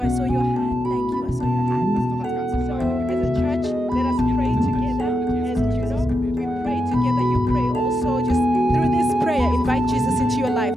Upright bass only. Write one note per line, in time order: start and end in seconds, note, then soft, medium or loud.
0.01 0.24 B1 medium
0.30 0.52 B2 medium
0.71 0.94 B2 medium
1.28 1.39 B2 medium
1.43 1.84 B2 medium
1.84 1.95 G#3 medium
1.97 2.20 B2 medium
2.53 2.75 B1 medium
2.81 3.24 E2 medium
3.23 3.33 C#3 medium
3.37 3.58 E2 medium
3.92 4.13 D#2 medium
4.19 4.61 A1 loud
4.61 4.71 F#2 medium
4.74 4.95 A1 medium
5.29 5.50 D#2 medium
5.57 5.98 G#1 medium
5.97 6.07 C#2 medium
6.11 6.33 G#1 medium
6.66 6.88 F#2 medium
6.93 7.36 B1 medium
7.35 7.45 G#2 medium
7.48 7.70 B1 medium
8.04 8.25 B1 medium
8.30 8.71 E2 loud
8.70 8.81 C#3 medium
8.84 9.05 E2 medium
9.38 9.60 D#2 medium
9.65 10.06 A1 medium
10.06 10.17 F#2 medium
10.20 10.42 A1 medium